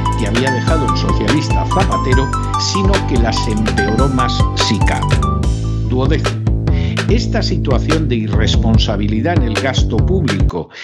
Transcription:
Already playing: A1 A2 E3 C4 A4
0.06 E3 B5, closed hi-hat
0.12 closed hi-hat
0.19 closed hi-hat
0.26 A3, closed hi-hat
0.36 snare, clap
0.47 A2 A5 A6, closed hi-hat
0.67 A1 A2 E6, kick, open hi-hat
0.88 A2 D6, closed hi-hat
1.09 A1 A2 C6, kick, cross-stick, closed hi-hat
1.29 A2 B5, snare, clap, closed hi-hat
1.36 closed hi-hat
1.43 closed hi-hat
1.50 A1 A5, kick, closed hi-hat
1.71 E3 B5 D6, closed hi-hat
1.81 A1, kick, snare, clap, closed hi-hat
1.92 A3 C6, closed hi-hat
2.12 G1 G2 D3 B3 G4 B5 G6, kick, closed hi-hat
2.33 G2 E6, closed hi-hat
2.43 closed hi-hat
2.54 G2 A5 D6, closed hi-hat
2.74 G2 C6, closed hi-hat
2.85 G1, kick
2.94 G2, snare, clap, closed hi-hat
3.16 G1 G2, kick, closed hi-hat
3.36 D3 B5, closed hi-hat
3.43 closed hi-hat
3.50 closed hi-hat
3.57 G3, closed hi-hat
3.67 D2, snare, clap
3.78 G2 G5 G6, closed hi-hat
3.83 G1
3.88 cross-stick
3.98 G1 G2 E6, kick, open hi-hat
4.19 G2 D6, closed hi-hat
4.40 G1 G2 C6, kick, cross-stick, closed hi-hat
4.60 G2 B5, snare, clap, closed hi-hat
4.67 closed hi-hat
4.74 closed hi-hat
4.81 G1 G2 A5, kick, closed hi-hat
4.86 closed hi-hat
4.88 closed hi-hat
4.92 closed hi-hat
4.95 closed hi-hat
4.97 closed hi-hat
5.02 D3 B5, closed hi-hat
5.09 D2, kick, snare, clap, closed hi-hat
5.16 closed hi-hat
5.22 G3 D6, closed hi-hat
5.43 A1 A2, kick, crash
5.65 A2
5.85 C2 A2
5.95 A1
6.05 A1 A2, kick
6.25 A2, snare, clap
6.47 A1 A2, kick
6.67 E2 E3, kick
6.88 A3
6.98 snare, clap
7.09 A1 A2, kick
7.29 A2
7.50 A2
7.71 A1 A2, kick, cross-stick
7.91 A2, snare, clap
8.13 A2
8.32 E2 E3, kick
8.54 C2 A3, kick
8.74 G1 G2, kick
8.95 G2
9.16 G2
9.36 G2, kick
9.56 G2, snare, clap
9.78 G1 G2, kick
9.98 D2 D3, kick
10.19 G3
10.29 snare, clap
10.40 G1 G2, kick

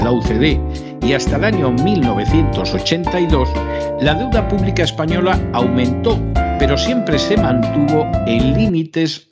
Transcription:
Already playing: F3 D4 A4 C5
0.00 A#1 A5, shaker
0.24 D2 D3 C4 D#4 F#4, kick, cross-stick, closed hi-hat, shaker
0.50 D2, closed hi-hat, shaker
0.75 closed hi-hat, shaker
1.01 C4 D#4 F#4, kick, closed hi-hat, shaker
1.26 A1 A3, kick, cross-stick, closed hi-hat, shaker
1.52 C4 D#4 F#4, closed hi-hat, shaker
1.78 F#5, closed hi-hat, shaker
2.02 A1 G5, kick, cross-stick, closed hi-hat, shaker
2.28 G1 G3 D4 F4 A#4, kick, closed hi-hat, shaker
2.53 G1, closed hi-hat, shaker
2.78 cross-stick, closed hi-hat, shaker
3.04 D4 F4 A#4 A5, kick, closed hi-hat, shaker
3.30 D2 D3 A#5, kick, closed hi-hat, shaker
3.55 D4 F4 A#4, cross-stick, closed hi-hat, shaker
3.80 closed hi-hat, shaker
4.06 G1 G5, kick, closed hi-hat, shaker
4.32 A1 A2 G3 C#4 F4, kick, cross-stick, closed hi-hat, shaker
4.57 A1, closed hi-hat, shaker
4.83 closed hi-hat, shaker
5.08 G3 C#4 F4, kick, closed hi-hat, shaker
5.33 F2, kick, cross-stick, closed hi-hat, shaker
5.38 A2
5.59 G3 C#4 F4, closed hi-hat, shaker
5.85 closed hi-hat, shaker
6.10 A1, kick, cross-stick, closed hi-hat, shaker
6.35 D2 D3 F3 C4 E4 F5, kick, closed hi-hat, shaker
6.61 D2 E5, closed hi-hat, shaker
6.86 cross-stick, closed hi-hat, shaker
7.12 F3 C4 E4 D5, kick, closed hi-hat, shaker
7.37 A1 A2 E5, kick, closed hi-hat, shaker
7.62 F3 C4 E4, cross-stick, closed hi-hat, shaker
7.88 F5, closed hi-hat, shaker
8.13 G2 E5, kick, closed hi-hat, shaker
8.39 C2 C3 A#3 E4 A4, kick, cross-stick, closed hi-hat, shaker
8.64 C2, closed hi-hat, shaker

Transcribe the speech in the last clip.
la UCD y hasta el año 1982, la deuda pública española aumentó, pero siempre se mantuvo en límites